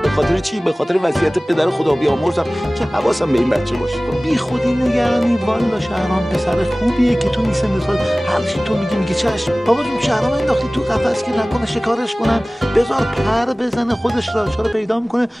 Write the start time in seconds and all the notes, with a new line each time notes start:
0.04 G1 G3 B3 D4 F4 G4, high bongo, high conga
0.22 G1 G3 B3 D4 F4 G4, high bongo, high conga
0.41 G4
0.60 F4
0.78 F4
0.95 G4
1.14 G1 G3 B3 D4 F4 G4 B4, high bongo, high conga
1.52 C3 D#3 G3 C4 G4, high bongo, high conga
1.71 G4, high bongo, high conga
1.90 F4, high bongo, high conga
2.07 F2 D#3 G3 C4 G4 C5, high bongo, high conga, low conga
2.20 G4
2.27 G#4, muted nylon-string guitar stroke, high bongo, high conga
2.45 F3 G#3 C4 G4, high conga
2.64 D2 F3 G#3 C4 F4, high bongo, low bongo, high conga
2.82 high bongo, high conga
3.00 D3 G#3 C4 F4 C5, high bongo, high conga
3.19 high bongo, high conga
3.38 G#4, high bongo, high conga
3.56 G1 G#3 C4 F4, high bongo, high conga
3.75 B4, muted nylon-string guitar stroke, high bongo, high conga
3.93 B3 F4, high conga
4.11 C2 G3 B3 F4 B4, high bongo, low bongo, high conga
4.30 C5, high bongo, high conga
4.48 C3 D#3 G3 C4 G4 C5, high bongo, high conga
4.67 G4, high bongo, high conga
4.86 D5, high bongo, high conga
5.05 F2 D#3 G3 C4 G4 C5, high bongo, high conga, low conga
5.23 C5, muted nylon-string guitar stroke, high bongo, high conga
5.41 F3 G#3 C4 G4, high conga
5.60 D2 F3 G#3 C4 F4 G4 B4, high bongo, low bongo, high conga
5.78 C5, high bongo, high conga
5.96 D3 G#3 C4 D5, high bongo, high conga
6.00 F4
6.16 high bongo, high conga
6.34 G#4 C5, high bongo, high conga
6.53 G1 G#3 C4 F4, high bongo, high conga
6.71 B4, muted nylon-string guitar stroke, high bongo, high conga
6.89 B3 F4, high conga
7.07 C2 G3 B3 F4 B4, high bongo, low bongo, high conga
7.27 C5, high bongo, high conga
7.45 C3 D#3 G3 C4 G4 C5, high bongo, high conga
7.63 G4, high bongo, high conga
7.81 D#5, high bongo, high conga
7.99 F2 D#3 G3 C4 G4 C5, high bongo, high conga, low conga
8.17 D5, muted nylon-string guitar stroke, high bongo, high conga
8.37 F3 G#3 C4 G4, high conga
8.54 D2 F3 G#3 C4 F4 G4 C5, high bongo, low bongo, high conga
8.73 D5, high bongo, high conga
8.91 D3 G#3 C4 F4 C5, high bongo, high conga
9.10 high bongo, high conga
9.28 G#4 B4, high bongo, high conga
9.47 G1 G#3 C4 F4 C5, high bongo, high conga
9.66 B4, muted nylon-string guitar stroke, high bongo, high conga
9.84 B3 F4, high conga
10.03 C2 G3 B3 F4 D5, high bongo, low bongo, high conga
10.22 C5, high bongo, high conga
10.40 C3 D#3 G3 C4 G4 C5, high bongo
10.59 G4, high bongo, high conga
10.77 C5, high bongo, high conga
10.95 F2 D#3 G3 C4 G4 C5, high bongo, high conga, low conga
11.13 G#4, muted nylon-string guitar stroke, high bongo, high conga
11.32 F3 G#3 C4 G4, high conga
11.50 D2 F3 G#3 C4 F4 G4, high bongo, low bongo, high conga
11.69 high bongo, high conga
11.88 G#4
12.24 D2 G#3 C4 D4 F4 G4 G#4, low bongo, high conga
12.44 G#4
12.61 G1 G3 B3 D4 F4 G4 B4, low bongo, high conga
12.98 G1 G3 B3 D4 F4 G4 B4, low bongo, high conga
13.16 G1 G3 B3 D4 F4 G4 B4, low bongo, high conga
13.36 high bongo, high conga
13.54 high bongo, high conga
13.73 high bongo, high conga
13.90 F2 G5, high conga, low conga
14.09 G#5, high bongo, high conga, low conga
14.28 F5, high bongo, high conga
14.46 D2 C5, high bongo, low bongo, high conga
14.65 G#4, high bongo